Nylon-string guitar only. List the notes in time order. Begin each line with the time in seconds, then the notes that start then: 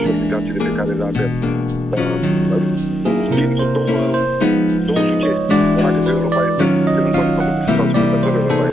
Already playing: A#3 D4 G#4
0.06 E3
0.60 A#3 D4 G#4
1.15 B2
1.42 A#3 D4 G#4
1.96 F#3 C#4 F4
2.23 D#3
3.05 A#3 E4
3.32 C3
3.87 A#3 C#4 E4
4.40 F3 B3 D#4 G#4
4.96 B3 D#4 G#4
5.50 E3 G#3 D4 F#4
5.78 G#3 D4 F#4
6.59 D#3 F#3 C#4 F4
7.13 F#3 C#4 F4
7.67 C3 G3 A#3 E4
7.95 G3 A#3 E4
8.49 B3 D#4 G#4